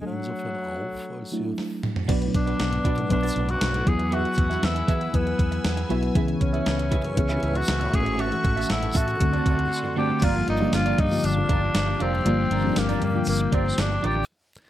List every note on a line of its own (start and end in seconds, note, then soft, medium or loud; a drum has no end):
0.00 1.29 F#3 medium
0.00 1.29 A3 medium
0.00 1.30 D4 medium
0.00 1.30 A4 medium
0.06 1.54 F#3 medium
1.32 2.07 F#3 medium
1.32 2.09 A3 soft
1.32 2.08 D4 soft
1.32 2.09 E4 medium
1.58 snare soft
1.83 mid tom medium
1.96 floor tom medium
2.08 2.27 B1 loud
2.08 3.02 F#3 medium
2.08 3.02 B3 medium
2.08 2.29 D4 medium
2.08 3.02 D4 medium
2.08 2.21 F#4 medium
2.08 7.90 B4 medium
2.08 3.02 B4 medium
2.08 2.21 B4 medium
2.08 3.85 D5 medium
2.08 2.20 D5 medium
2.08 6.12 F#5 medium
2.08 3.85 D6 medium
2.08 kick loud
2.08 closed hi-hat medium
2.08 crash medium
2.21 muted clean electric guitar stroke soft
2.21 closed hi-hat soft
2.34 2.53 B1 medium
2.34 3.07 D4 medium
2.34 muted clean electric guitar stroke soft
2.34 kick medium
2.34 closed hi-hat medium
2.46 2.58 D4 soft
2.46 2.58 F#4 medium
2.46 2.59 B4 medium
2.46 2.59 D5 medium
2.46 closed hi-hat soft
2.59 2.78 B1 medium
2.59 muted clean electric guitar stroke soft
2.59 snare medium
2.59 closed hi-hat medium
2.72 muted clean electric guitar stroke soft
2.72 closed hi-hat medium
2.84 3.03 B2 medium
2.84 3.05 D4 medium
2.84 2.97 F#4 medium
2.84 2.97 B4 medium
2.84 2.96 D5 loud
2.84 kick medium
2.84 closed hi-hat medium
2.97 muted clean electric guitar stroke soft
2.97 closed hi-hat soft
3.10 3.29 B1 medium
3.10 3.80 F#3 medium
3.10 3.80 B3 medium
3.10 3.80 D4 medium
3.10 3.51 D4 loud
3.10 3.81 B4 medium
3.10 muted clean electric guitar stroke soft
3.10 kick medium
3.10 closed hi-hat loud
3.23 3.34 D4 medium
3.23 3.35 F#4 medium
3.23 3.35 B4 medium
3.23 3.36 D5 medium
3.23 closed hi-hat soft
3.35 3.54 B1 medium
3.35 3.52 D4 medium
3.35 3.48 F#4 medium
3.35 3.48 B4 medium
3.35 3.47 D5 medium
3.35 closed hi-hat medium
3.48 3.90 F#4 loud
3.48 muted clean electric guitar stroke soft
3.48 closed hi-hat medium
3.61 3.80 B1 medium
3.61 muted clean electric guitar stroke soft
3.61 snare loud
3.61 closed hi-hat medium
3.74 muted clean electric guitar stroke soft
3.74 closed hi-hat medium
3.86 4.23 E2 medium
3.86 4.80 F#3 medium
3.86 4.80 B3 medium
3.86 4.80 E4 medium
3.86 4.80 G#4 medium
3.86 4.15 G#4 medium
3.86 7.89 G#5 medium
3.86 6.13 E6 medium
3.86 kick loud
3.86 closed hi-hat medium
3.99 muted clean electric guitar stroke soft
3.99 closed hi-hat medium
4.11 4.32 B3 medium
4.11 4.24 F#4 medium
4.11 4.66 F#4 loud
4.11 4.24 G#4 medium
4.11 4.23 E5 medium
4.11 closed hi-hat medium
4.24 muted clean electric guitar stroke soft
4.24 closed hi-hat soft
4.37 4.56 E2 medium
4.37 muted clean electric guitar stroke soft
4.37 kick medium
4.37 closed hi-hat medium
4.50 4.61 B3 medium
4.50 4.62 F#4 medium
4.50 4.62 G#4 medium
4.50 4.62 E5 medium
4.50 closed hi-hat soft
4.63 4.81 E2 loud
4.63 5.17 E4 medium
4.63 muted clean electric guitar stroke soft
4.63 snare loud
4.63 closed hi-hat medium
4.75 muted clean electric guitar stroke soft
4.75 closed hi-hat medium
4.88 5.07 E3 medium
4.88 5.08 B3 medium
4.88 5.01 F#4 medium
4.88 5.00 G#4 medium
4.88 5.00 E5 loud
4.88 kick medium
4.88 closed hi-hat medium
5.01 muted clean electric guitar stroke soft
5.01 closed hi-hat soft
5.13 5.32 E2 medium
5.13 5.84 F#3 medium
5.13 5.84 B3 medium
5.13 5.91 B3 medium
5.13 5.84 E4 medium
5.13 5.84 B4 medium
5.13 muted clean electric guitar stroke soft
5.13 kick medium
5.13 closed hi-hat loud
5.26 muted clean electric guitar stroke soft
5.26 closed hi-hat soft
5.39 5.57 E2 loud
5.39 kick medium
5.39 closed hi-hat medium
5.52 muted clean electric guitar stroke soft
5.52 closed hi-hat medium
5.64 5.83 E2 loud
5.64 snare loud
5.64 closed hi-hat medium
5.77 muted clean electric guitar stroke soft
5.77 closed hi-hat medium
5.89 6.08 B1 medium
5.89 6.13 F#3 medium
5.89 6.10 B3 medium
5.89 6.13 B3 medium
5.89 6.13 E4 medium
5.89 6.02 F#4 medium
5.89 6.02 G#4 medium
5.89 6.14 B4 loud
5.89 6.01 E5 medium
5.89 closed hi-hat medium
6.03 muted clean electric guitar stroke soft
6.03 closed hi-hat soft
6.15 6.34 C#2 loud
6.15 7.09 E3 medium
6.15 7.09 B3 medium
6.15 7.09 C#4 medium
6.15 6.36 E4 medium
6.15 6.28 G#4 medium
6.15 7.09 G#4 loud
6.15 6.27 B4 medium
6.15 9.18 E5 medium
6.15 6.26 E5 medium
6.15 9.18 C#6 medium
6.15 kick loud
6.15 closed hi-hat medium
6.28 muted clean electric guitar stroke soft
6.28 closed hi-hat soft
6.40 6.59 C#2 loud
6.40 7.14 C#4 medium
6.40 muted clean electric guitar stroke soft
6.40 kick loud
6.40 closed hi-hat medium
6.53 6.65 E4 soft
6.53 6.65 G#4 medium
6.53 6.65 B4 medium
6.53 6.66 E5 medium
6.53 closed hi-hat soft
6.66 6.93 C#2 loud
6.66 muted clean electric guitar stroke soft
6.66 snare loud
6.66 closed hi-hat medium
6.79 muted clean electric guitar stroke soft
6.79 closed hi-hat medium
6.91 7.10 C#3 medium
6.91 7.12 E4 medium
6.91 7.04 G#4 medium
6.91 7.03 B4 medium
6.91 7.03 E5 medium
6.91 kick medium
6.91 closed hi-hat medium
7.04 muted clean electric guitar stroke medium
7.04 closed hi-hat soft
7.16 7.36 C#2 medium
7.16 7.87 E3 medium
7.16 7.87 B3 medium
7.16 7.87 C#4 medium
7.16 7.58 C#4 medium
7.16 7.88 G#4 medium
7.16 muted clean electric guitar stroke soft
7.16 kick medium
7.16 closed hi-hat loud
7.29 7.41 E4 medium
7.29 7.41 G#4 medium
7.29 7.42 B4 medium
7.29 7.42 E5 medium
7.29 closed hi-hat soft
7.42 7.61 C#2 loud
7.42 7.59 E4 medium
7.42 7.55 G#4 medium
7.42 7.54 B4 medium
7.42 7.53 E5 medium
7.42 closed hi-hat medium
7.55 7.96 F#4 loud
7.55 muted clean electric guitar stroke soft
7.55 closed hi-hat medium
7.67 7.86 C#2 medium
7.67 muted clean electric guitar stroke soft
7.67 snare loud
7.67 closed hi-hat medium
7.80 muted clean electric guitar stroke soft
7.80 closed hi-hat medium
7.93 8.30 A1 loud
7.93 8.87 E3 medium
7.93 8.87 A3 medium
7.93 8.87 C#4 medium
7.93 8.87 F#4 medium
7.93 8.21 G#4 loud
7.93 10.20 A4 medium
7.93 9.19 F#5 medium
7.93 kick loud
7.93 closed hi-hat medium
8.05 muted clean electric guitar stroke soft
8.05 closed hi-hat soft
8.18 8.39 C#4 medium
8.18 8.31 F#4 medium
8.18 8.70 F#4 loud
8.18 8.30 A4 medium
8.18 8.30 E5 medium
8.18 closed hi-hat medium
8.31 muted clean electric guitar stroke soft
8.31 closed hi-hat soft
8.44 8.63 A1 loud
8.44 muted clean electric guitar stroke soft
8.44 kick medium
8.44 closed hi-hat medium
8.56 8.68 C#4 medium
8.56 8.68 F#4 medium
8.56 8.69 A4 medium
8.56 8.69 E5 medium
8.56 closed hi-hat soft
8.69 8.88 A1 loud
8.69 8.98 E4 medium
8.69 muted clean electric guitar stroke soft
8.69 snare loud
8.69 closed hi-hat medium
8.82 muted clean electric guitar stroke soft
8.82 closed hi-hat medium
8.94 9.13 A2 medium
8.94 9.15 C#4 medium
8.94 9.07 F#4 medium
8.94 9.97 F#4 loud
8.94 9.07 A4 medium
8.94 9.06 E5 medium
8.94 kick loud
8.94 closed hi-hat medium
9.07 muted clean electric guitar stroke soft
9.07 closed hi-hat medium
9.20 9.39 D2 loud
9.20 9.90 D3 medium
9.20 9.91 A3 medium
9.20 9.91 C4 medium
9.20 9.91 F#4 medium
9.20 10.21 D5 medium
9.20 10.21 F#5 medium
9.20 10.21 C6 medium
9.20 muted clean electric guitar stroke soft
9.20 kick medium
9.20 closed hi-hat loud
9.33 9.44 C4 medium
9.33 9.45 F#4 medium
9.33 9.45 A4 medium
9.33 9.46 D5 medium
9.33 closed hi-hat soft
9.45 9.64 D2 medium
9.45 9.62 C4 medium
9.45 9.58 F#4 medium
9.45 9.58 A4 medium
9.45 9.57 D5 medium
9.45 kick medium
9.45 closed hi-hat medium
9.58 muted clean electric guitar stroke soft
9.58 closed hi-hat medium
9.84 muted clean electric guitar stroke soft
9.96 10.20 D3 medium
9.96 10.20 A3 medium
9.96 10.17 C4 medium
9.96 10.20 C4 medium
9.96 10.09 F#4 medium
9.96 10.21 F#4 medium
9.96 10.25 G4 loud
9.96 10.09 A4 medium
9.96 10.08 D5 loud
10.09 muted clean electric guitar stroke medium
10.22 10.41 G1 loud
10.22 10.57 D3 medium
10.22 10.57 F3 medium
10.22 10.57 G3 medium
10.22 10.58 A#3 medium
10.22 10.42 D4 medium
10.22 10.35 F4 medium
10.22 10.58 F4 medium
10.22 10.48 F4 loud
10.22 14.25 G4 medium
10.22 10.34 A#4 medium
10.22 14.25 D5 medium
10.22 10.34 D5 loud
10.22 12.24 F5 medium
10.22 kick loud
10.22 closed hi-hat medium
10.22 crash loud
10.35 muted clean electric guitar stroke soft
10.47 10.66 G1 loud
10.47 10.61 D4 medium
10.47 10.76 D#4 loud
10.47 10.60 F4 medium
10.47 10.60 A#4 medium
10.47 10.59 D5 medium
10.47 closed hi-hat medium
10.60 11.07 D3 medium
10.60 11.07 F3 medium
10.60 11.07 G3 medium
10.60 11.07 A#3 medium
10.60 11.07 D4 medium
10.60 10.72 D4 medium
10.60 10.72 F4 medium
10.60 10.73 A#4 medium
10.60 10.73 D5 medium
10.73 10.91 G1 loud
10.73 11.01 F4 loud
10.73 muted clean electric guitar stroke soft
10.73 snare loud
10.73 closed hi-hat medium
10.73 tambourine medium
10.86 10.97 D4 medium
10.86 10.98 F4 medium
10.86 10.98 A#4 medium
10.86 10.98 D5 medium
10.86 closed hi-hat medium
10.98 11.17 G2 loud
10.98 11.26 D#4 loud
10.98 kick loud
10.98 closed hi-hat medium
11.11 12.04 D3 medium
11.11 12.04 F3 medium
11.11 12.05 G3 medium
11.11 12.05 A#3 medium
11.11 12.05 F4 medium
11.11 muted clean electric guitar stroke soft
11.24 11.42 G1 loud
11.24 12.03 D4 loud
11.24 muted clean electric guitar stroke soft
11.24 closed hi-hat loud
11.36 muted clean electric guitar stroke soft
11.49 11.68 G1 loud
11.49 11.70 D4 medium
11.49 11.62 F4 medium
11.49 11.61 A#4 medium
11.49 11.60 D5 loud
11.49 kick loud
11.49 closed hi-hat medium
11.62 muted clean electric guitar stroke soft
11.74 11.93 G1 loud
11.74 muted clean electric guitar stroke soft
11.74 snare loud
11.74 closed hi-hat medium
11.74 tambourine medium
11.87 muted clean electric guitar stroke medium
12.00 12.19 F1 loud
12.00 12.79 C4 loud
12.00 12.20 D4 medium
12.00 12.13 F4 medium
12.00 12.12 A#4 medium
12.00 12.11 D5 medium
12.00 closed hi-hat medium
12.13 muted clean electric guitar stroke soft
12.25 12.44 G1 loud
12.25 12.60 D3 medium
12.25 12.61 F3 medium
12.25 12.61 G3 medium
12.25 12.61 A#3 medium
12.25 12.46 D4 medium
12.25 12.38 F4 medium
12.25 12.61 F4 medium
12.25 12.37 A#4 medium
12.25 12.37 D5 medium
12.25 14.25 G5 medium
12.25 closed hi-hat medium
12.38 muted clean electric guitar stroke soft
12.50 12.69 G1 loud
12.50 12.64 D4 medium
12.50 12.63 F4 medium
12.50 12.63 A#4 medium
12.50 12.62 D5 medium
12.50 closed hi-hat medium
12.63 13.10 D3 medium
12.63 13.10 F3 medium
12.63 13.11 G3 medium
12.63 13.11 A#3 medium
12.63 12.70 C4 medium
12.63 12.75 D4 medium
12.63 12.75 F4 medium
12.63 12.76 A#4 medium
12.63 12.76 D5 medium
12.70 13.14 D4 medium
12.76 12.95 G1 loud
12.76 13.03 A#3 medium
12.76 muted clean electric guitar stroke soft
12.76 snare loud
12.76 closed hi-hat medium
12.76 tambourine medium
12.89 13.01 D4 medium
12.89 13.01 F4 medium
12.89 13.01 A#4 medium
12.89 13.02 D5 medium
12.89 closed hi-hat medium
13.02 13.20 G2 loud
13.02 13.26 A#3 medium
13.02 muted clean electric guitar stroke soft
13.02 closed hi-hat medium
13.14 14.08 D3 medium
13.14 14.08 F3 medium
13.14 14.08 G3 medium
13.14 14.08 A#3 medium
13.14 14.08 F4 medium
13.14 muted clean electric guitar stroke medium
13.27 13.46 G1 loud
13.27 13.56 A#3 medium
13.27 closed hi-hat loud
13.40 muted clean electric guitar stroke soft
13.52 13.71 G1 loud
13.52 13.81 C4 medium
13.52 13.73 D4 medium
13.52 13.65 F4 medium
13.52 13.65 A#4 medium
13.52 13.64 D5 loud
13.52 kick loud
13.52 closed hi-hat medium
13.65 muted clean electric guitar stroke soft
13.78 13.96 G1 loud
13.78 14.07 D4 loud
13.78 snare loud
13.78 closed hi-hat medium
13.78 tambourine medium
13.90 muted clean electric guitar stroke medium
14.03 14.22 A1 loud
14.03 14.24 D4 medium
14.03 14.16 F4 medium
14.03 14.25 G4 loud
14.03 14.15 A#4 medium
14.03 14.15 D5 loud
14.03 closed hi-hat medium
14.16 muted clean electric guitar stroke soft